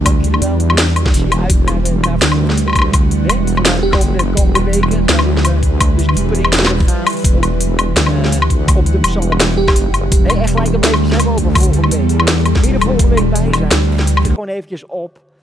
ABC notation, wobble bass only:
X:1
M:4/4
L:1/8
Q:"Swing 16ths" 1/4=167
K:Em
V:1 name="Wobble bass" clef=bass
D,,2 E,,4 E,,,2 | E,,,4 D,,4- | D,,2 E,,,4 F,,,2 | E,,,4 D,,4- |
D,,2 E,,,4 z2 | E,,,4 D,,4- | D,,2 E,,,4 F,,,2 | E,,,4 D,,4- |
D,,2 E,,4 E,,,2 | E,,,4 D,,4 |]